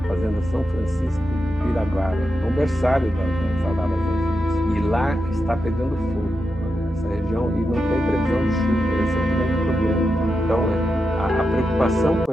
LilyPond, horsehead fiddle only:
\new Staff \with { instrumentName = "Horsehead fiddle" } { \time 4/4 \key a \minor \tempo 4 = 59 c'4 d'4 c'4 c'8 e'8~ | e'4. r2 d'8 | c'2 a2 | }